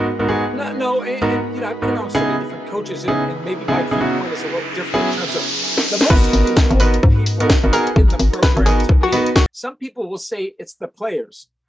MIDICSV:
0, 0, Header, 1, 7, 480
1, 0, Start_track
1, 0, Key_signature, 5, "minor"
1, 0, Tempo, 465116
1, 536, Time_signature, 4, 2, 24, 8
1, 9764, End_track
2, 0, Start_track
2, 0, Title_t, "Synth pluck"
2, 0, Program_c, 0, 84
2, 6296, Note_on_c, 0, 71, 98
2, 6456, Note_off_c, 0, 71, 0
2, 7018, Note_on_c, 0, 71, 92
2, 7177, Note_off_c, 0, 71, 0
2, 7978, Note_on_c, 0, 70, 95
2, 8137, Note_off_c, 0, 70, 0
2, 8696, Note_on_c, 0, 71, 89
2, 8824, Note_off_c, 0, 71, 0
2, 8937, Note_on_c, 0, 68, 95
2, 9096, Note_off_c, 0, 68, 0
2, 9321, Note_on_c, 0, 66, 100
2, 9465, Note_off_c, 0, 66, 0
2, 9656, Note_on_c, 0, 66, 93
2, 9764, Note_off_c, 0, 66, 0
2, 9764, End_track
3, 0, Start_track
3, 0, Title_t, "Ambient pad"
3, 0, Program_c, 1, 92
3, 0, Note_on_c, 1, 56, 83
3, 0, Note_on_c, 1, 63, 75
3, 0, Note_on_c, 1, 66, 74
3, 0, Note_on_c, 1, 70, 72
3, 0, Note_on_c, 1, 71, 94
3, 2180, Note_off_c, 1, 56, 0
3, 2180, Note_off_c, 1, 66, 0
3, 2180, Note_off_c, 1, 70, 0
3, 2215, Note_on_c, 1, 49, 78
3, 2217, Note_on_c, 1, 64, 73
3, 2217, Note_on_c, 1, 68, 73
3, 4335, Note_off_c, 1, 63, 0
3, 4354, Note_off_c, 1, 49, 0
3, 4377, Note_on_c, 1, 54, 75
3, 4377, Note_on_c, 1, 61, 71
3, 5295, Note_off_c, 1, 71, 0
3, 5305, Note_off_c, 1, 64, 0
3, 5305, Note_off_c, 1, 68, 0
3, 5325, Note_off_c, 1, 61, 0
3, 5327, Note_off_c, 1, 54, 0
3, 5337, Note_on_c, 1, 61, 76
3, 5337, Note_on_c, 1, 63, 70
3, 5337, Note_on_c, 1, 67, 71
3, 5338, Note_on_c, 1, 70, 81
3, 6284, Note_off_c, 1, 63, 0
3, 6285, Note_off_c, 1, 70, 0
3, 6287, Note_off_c, 1, 61, 0
3, 6287, Note_off_c, 1, 67, 0
3, 6297, Note_on_c, 1, 59, 84
3, 6297, Note_on_c, 1, 63, 78
3, 6297, Note_on_c, 1, 70, 93
3, 6298, Note_on_c, 1, 66, 78
3, 9764, Note_off_c, 1, 59, 0
3, 9764, Note_off_c, 1, 63, 0
3, 9764, Note_off_c, 1, 66, 0
3, 9764, Note_off_c, 1, 70, 0
3, 9764, End_track
4, 0, Start_track
4, 0, Title_t, "Grand piano"
4, 0, Program_c, 2, 0
4, 200, Note_on_c, 2, 44, 73
4, 200, Note_on_c, 2, 63, 69
4, 200, Note_on_c, 2, 66, 69
4, 201, Note_on_c, 2, 59, 70
4, 201, Note_on_c, 2, 70, 82
4, 279, Note_off_c, 2, 63, 0
4, 279, Note_off_c, 2, 66, 0
4, 280, Note_off_c, 2, 44, 0
4, 280, Note_off_c, 2, 59, 0
4, 282, Note_off_c, 2, 70, 0
4, 294, Note_on_c, 2, 63, 73
4, 295, Note_on_c, 2, 44, 81
4, 295, Note_on_c, 2, 59, 74
4, 295, Note_on_c, 2, 66, 76
4, 295, Note_on_c, 2, 68, 91
4, 440, Note_off_c, 2, 44, 0
4, 440, Note_off_c, 2, 59, 0
4, 440, Note_off_c, 2, 63, 0
4, 440, Note_off_c, 2, 66, 0
4, 440, Note_off_c, 2, 68, 0
4, 1255, Note_on_c, 2, 44, 92
4, 1255, Note_on_c, 2, 59, 84
4, 1255, Note_on_c, 2, 63, 83
4, 1255, Note_on_c, 2, 66, 83
4, 1255, Note_on_c, 2, 70, 101
4, 1400, Note_off_c, 2, 44, 0
4, 1400, Note_off_c, 2, 59, 0
4, 1400, Note_off_c, 2, 63, 0
4, 1400, Note_off_c, 2, 70, 0
4, 1401, Note_off_c, 2, 66, 0
4, 1879, Note_on_c, 2, 44, 71
4, 1879, Note_on_c, 2, 59, 63
4, 1879, Note_on_c, 2, 63, 66
4, 1879, Note_on_c, 2, 66, 62
4, 1879, Note_on_c, 2, 70, 78
4, 1976, Note_off_c, 2, 44, 0
4, 1976, Note_off_c, 2, 59, 0
4, 1976, Note_off_c, 2, 63, 0
4, 1976, Note_off_c, 2, 66, 0
4, 1976, Note_off_c, 2, 70, 0
4, 2215, Note_on_c, 2, 49, 94
4, 2215, Note_on_c, 2, 59, 87
4, 2215, Note_on_c, 2, 63, 91
4, 2215, Note_on_c, 2, 64, 86
4, 2215, Note_on_c, 2, 68, 109
4, 2418, Note_off_c, 2, 49, 0
4, 2418, Note_off_c, 2, 59, 0
4, 2418, Note_off_c, 2, 63, 0
4, 2418, Note_off_c, 2, 64, 0
4, 2418, Note_off_c, 2, 68, 0
4, 3176, Note_on_c, 2, 64, 76
4, 3177, Note_on_c, 2, 49, 83
4, 3177, Note_on_c, 2, 59, 70
4, 3177, Note_on_c, 2, 63, 77
4, 3177, Note_on_c, 2, 68, 90
4, 3321, Note_off_c, 2, 49, 0
4, 3321, Note_off_c, 2, 59, 0
4, 3321, Note_off_c, 2, 63, 0
4, 3321, Note_off_c, 2, 64, 0
4, 3321, Note_off_c, 2, 68, 0
4, 3800, Note_on_c, 2, 49, 79
4, 3800, Note_on_c, 2, 59, 80
4, 3800, Note_on_c, 2, 63, 75
4, 3800, Note_on_c, 2, 64, 72
4, 3800, Note_on_c, 2, 68, 94
4, 3896, Note_off_c, 2, 63, 0
4, 3897, Note_off_c, 2, 49, 0
4, 3897, Note_off_c, 2, 59, 0
4, 3897, Note_off_c, 2, 64, 0
4, 3897, Note_off_c, 2, 68, 0
4, 4038, Note_on_c, 2, 49, 78
4, 4038, Note_on_c, 2, 59, 69
4, 4038, Note_on_c, 2, 63, 72
4, 4039, Note_on_c, 2, 64, 68
4, 4039, Note_on_c, 2, 68, 82
4, 4120, Note_off_c, 2, 49, 0
4, 4120, Note_off_c, 2, 59, 0
4, 4120, Note_off_c, 2, 63, 0
4, 4120, Note_off_c, 2, 64, 0
4, 4121, Note_off_c, 2, 68, 0
4, 4135, Note_on_c, 2, 49, 82
4, 4135, Note_on_c, 2, 63, 73
4, 4135, Note_on_c, 2, 64, 72
4, 4135, Note_on_c, 2, 66, 90
4, 4136, Note_on_c, 2, 59, 77
4, 4280, Note_off_c, 2, 64, 0
4, 4281, Note_off_c, 2, 49, 0
4, 4281, Note_off_c, 2, 59, 0
4, 4281, Note_off_c, 2, 63, 0
4, 4281, Note_off_c, 2, 66, 0
4, 5095, Note_on_c, 2, 54, 90
4, 5095, Note_on_c, 2, 61, 80
4, 5095, Note_on_c, 2, 64, 82
4, 5096, Note_on_c, 2, 59, 84
4, 5096, Note_on_c, 2, 68, 100
4, 5240, Note_off_c, 2, 54, 0
4, 5240, Note_off_c, 2, 61, 0
4, 5240, Note_off_c, 2, 64, 0
4, 5241, Note_off_c, 2, 59, 0
4, 5241, Note_off_c, 2, 68, 0
4, 6297, Note_on_c, 2, 59, 98
4, 6297, Note_on_c, 2, 63, 92
4, 6297, Note_on_c, 2, 66, 92
4, 6297, Note_on_c, 2, 70, 116
4, 6978, Note_off_c, 2, 59, 0
4, 6978, Note_off_c, 2, 63, 0
4, 6978, Note_off_c, 2, 66, 0
4, 6978, Note_off_c, 2, 70, 0
4, 7017, Note_on_c, 2, 59, 81
4, 7017, Note_on_c, 2, 63, 75
4, 7017, Note_on_c, 2, 66, 76
4, 7017, Note_on_c, 2, 70, 87
4, 7161, Note_off_c, 2, 59, 0
4, 7161, Note_off_c, 2, 63, 0
4, 7161, Note_off_c, 2, 66, 0
4, 7161, Note_off_c, 2, 70, 0
4, 7640, Note_on_c, 2, 59, 85
4, 7640, Note_on_c, 2, 63, 78
4, 7640, Note_on_c, 2, 66, 77
4, 7640, Note_on_c, 2, 70, 93
4, 7737, Note_off_c, 2, 59, 0
4, 7737, Note_off_c, 2, 63, 0
4, 7737, Note_off_c, 2, 66, 0
4, 7737, Note_off_c, 2, 70, 0
4, 7881, Note_on_c, 2, 59, 76
4, 7881, Note_on_c, 2, 63, 74
4, 7881, Note_on_c, 2, 66, 73
4, 7881, Note_on_c, 2, 70, 85
4, 7959, Note_off_c, 2, 63, 0
4, 7960, Note_off_c, 2, 59, 0
4, 7960, Note_off_c, 2, 66, 0
4, 7962, Note_off_c, 2, 70, 0
4, 7975, Note_on_c, 2, 59, 86
4, 7975, Note_on_c, 2, 63, 78
4, 7975, Note_on_c, 2, 66, 79
4, 7975, Note_on_c, 2, 68, 95
4, 8120, Note_off_c, 2, 59, 0
4, 8120, Note_off_c, 2, 63, 0
4, 8120, Note_off_c, 2, 66, 0
4, 8120, Note_off_c, 2, 68, 0
4, 8936, Note_on_c, 2, 63, 87
4, 8936, Note_on_c, 2, 66, 85
4, 8937, Note_on_c, 2, 59, 94
4, 8937, Note_on_c, 2, 70, 107
4, 9081, Note_off_c, 2, 59, 0
4, 9081, Note_off_c, 2, 63, 0
4, 9081, Note_off_c, 2, 66, 0
4, 9081, Note_off_c, 2, 70, 0
4, 9417, Note_on_c, 2, 59, 99
4, 9417, Note_on_c, 2, 63, 90
4, 9417, Note_on_c, 2, 66, 94
4, 9417, Note_on_c, 2, 71, 108
4, 9561, Note_off_c, 2, 59, 0
4, 9561, Note_off_c, 2, 63, 0
4, 9561, Note_off_c, 2, 66, 0
4, 9561, Note_off_c, 2, 71, 0
4, 9764, End_track
5, 0, Start_track
5, 0, Title_t, "FM bass"
5, 0, Program_c, 3, 39
5, 6296, Note_on_c, 3, 32, 103
5, 6483, Note_off_c, 3, 32, 0
5, 6536, Note_on_c, 3, 32, 82
5, 6640, Note_off_c, 3, 32, 0
5, 6920, Note_on_c, 3, 32, 105
5, 7213, Note_off_c, 3, 32, 0
5, 7256, Note_on_c, 3, 44, 94
5, 7816, Note_off_c, 3, 44, 0
5, 7881, Note_on_c, 3, 32, 86
5, 7950, Note_off_c, 3, 32, 0
5, 8216, Note_on_c, 3, 32, 101
5, 8403, Note_off_c, 3, 32, 0
5, 8458, Note_on_c, 3, 32, 83
5, 8561, Note_off_c, 3, 32, 0
5, 8841, Note_on_c, 3, 32, 105
5, 9134, Note_off_c, 3, 32, 0
5, 9764, End_track
6, 0, Start_track
6, 0, Title_t, "Riser"
6, 0, Program_c, 4, 103
6, 2456, Note_on_c, 4, 60, 73
6, 6296, Note_off_c, 4, 60, 0
6, 9764, End_track
7, 0, Start_track
7, 0, Title_t, "Drums"
7, 5961, Note_on_c, 9, 38, 72
7, 6064, Note_off_c, 9, 38, 0
7, 6201, Note_on_c, 9, 38, 94
7, 6296, Note_on_c, 9, 36, 127
7, 6296, Note_on_c, 9, 49, 103
7, 6304, Note_off_c, 9, 38, 0
7, 6399, Note_off_c, 9, 36, 0
7, 6400, Note_off_c, 9, 49, 0
7, 6441, Note_on_c, 9, 42, 53
7, 6536, Note_on_c, 9, 46, 112
7, 6544, Note_off_c, 9, 42, 0
7, 6639, Note_off_c, 9, 46, 0
7, 6681, Note_on_c, 9, 42, 67
7, 6776, Note_on_c, 9, 36, 117
7, 6777, Note_on_c, 9, 38, 122
7, 6784, Note_off_c, 9, 42, 0
7, 6879, Note_off_c, 9, 36, 0
7, 6880, Note_off_c, 9, 38, 0
7, 6921, Note_on_c, 9, 42, 51
7, 7016, Note_on_c, 9, 46, 117
7, 7024, Note_off_c, 9, 42, 0
7, 7119, Note_off_c, 9, 46, 0
7, 7160, Note_on_c, 9, 42, 70
7, 7256, Note_on_c, 9, 36, 116
7, 7264, Note_off_c, 9, 42, 0
7, 7359, Note_off_c, 9, 36, 0
7, 7496, Note_on_c, 9, 46, 115
7, 7599, Note_off_c, 9, 46, 0
7, 7641, Note_on_c, 9, 42, 71
7, 7736, Note_on_c, 9, 36, 121
7, 7736, Note_on_c, 9, 38, 123
7, 7744, Note_off_c, 9, 42, 0
7, 7839, Note_off_c, 9, 36, 0
7, 7839, Note_off_c, 9, 38, 0
7, 7977, Note_on_c, 9, 46, 112
7, 8080, Note_off_c, 9, 46, 0
7, 8121, Note_on_c, 9, 42, 67
7, 8216, Note_on_c, 9, 36, 127
7, 8225, Note_off_c, 9, 42, 0
7, 8319, Note_off_c, 9, 36, 0
7, 8362, Note_on_c, 9, 42, 51
7, 8457, Note_on_c, 9, 46, 114
7, 8465, Note_off_c, 9, 42, 0
7, 8560, Note_off_c, 9, 46, 0
7, 8602, Note_on_c, 9, 37, 60
7, 8602, Note_on_c, 9, 42, 63
7, 8696, Note_on_c, 9, 36, 127
7, 8697, Note_on_c, 9, 38, 125
7, 8705, Note_off_c, 9, 37, 0
7, 8705, Note_off_c, 9, 42, 0
7, 8799, Note_off_c, 9, 36, 0
7, 8800, Note_off_c, 9, 38, 0
7, 8842, Note_on_c, 9, 42, 50
7, 8937, Note_on_c, 9, 46, 113
7, 8946, Note_off_c, 9, 42, 0
7, 9040, Note_off_c, 9, 46, 0
7, 9082, Note_on_c, 9, 42, 68
7, 9176, Note_on_c, 9, 36, 125
7, 9185, Note_off_c, 9, 42, 0
7, 9279, Note_off_c, 9, 36, 0
7, 9321, Note_on_c, 9, 37, 71
7, 9417, Note_on_c, 9, 46, 109
7, 9424, Note_off_c, 9, 37, 0
7, 9520, Note_off_c, 9, 46, 0
7, 9561, Note_on_c, 9, 42, 69
7, 9656, Note_on_c, 9, 36, 120
7, 9657, Note_on_c, 9, 38, 125
7, 9664, Note_off_c, 9, 42, 0
7, 9759, Note_off_c, 9, 36, 0
7, 9760, Note_off_c, 9, 38, 0
7, 9764, End_track
0, 0, End_of_file